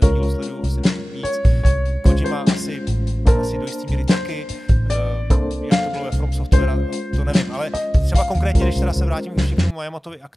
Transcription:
0.02 C#2 G#3 C#4 F4 A#4 C#5, kick, closed hi-hat
0.23 closed hi-hat
0.42 closed hi-hat
0.63 C2, closed hi-hat
0.83 snare, closed hi-hat
1.23 C#5, muted fingered electric bass stroke, closed hi-hat
1.45 A#1, kick, closed hi-hat
1.63 C2 C#5, kick, closed hi-hat
1.85 closed hi-hat
2.04 C#2 G#3 C#4 F4 C5, kick, closed hi-hat
2.24 C5, closed hi-hat
2.46 snare, closed hi-hat
2.87 A1, closed hi-hat
3.07 closed hi-hat
3.26 A#1 A#3 D4 A#4 C5 A5, kick, closed hi-hat
3.67 closed hi-hat
3.88 C2, closed hi-hat
4.08 C5, snare, closed hi-hat
4.28 closed hi-hat
4.49 muted fingered electric bass stroke, closed hi-hat
4.68 A1, kick, closed hi-hat
4.90 D5, closed hi-hat
5.30 C2 A#3 D4 A4 C5, kick, closed hi-hat
5.51 closed hi-hat
5.71 F5, snare, closed hi-hat
5.93 snare
6.12 C2, closed hi-hat
6.32 closed hi-hat
6.52 C#2 G#3 C#4 E4 C5, kick, closed hi-hat
6.60 F4
6.92 closed hi-hat
7.13 C2, closed hi-hat
7.33 snare, closed hi-hat
7.53 closed hi-hat
7.74 D#5, muted fingered electric bass stroke, closed hi-hat
7.94 C#2, kick, closed hi-hat
8.15 F5, kick, closed hi-hat
8.35 D#2, closed hi-hat
8.54 C#2 G#3 C#4 F4 A#4, kick, closed hi-hat
8.62 C5
8.75 C2, closed hi-hat
8.96 C#2
9.37 C#2, snare
9.57 F2, snare

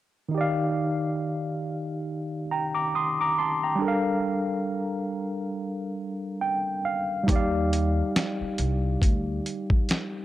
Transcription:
0.29 D#3 D#4
0.35 G4 D5
0.41 F5
2.52 G5 A#5
2.75 A#5 D6
2.95 C6 D#6
3.21 A#5 D6
3.38 A5 C6
3.63 G5 A#5
3.75 G3 D4
3.82 A4 A#4
3.88 F5
6.41 G5
6.85 F5
7.23 G3 D#4
7.28 D#2 G4, kick, closed hi-hat
7.32 D5 F5
7.73 closed hi-hat
8.16 finger snap, snare, closed hi-hat
8.41 muted upright bass stroke
8.58 C2, closed hi-hat
9.02 D2, kick, closed hi-hat
9.46 closed hi-hat
9.70 kick
9.89 finger snap, snare, closed hi-hat

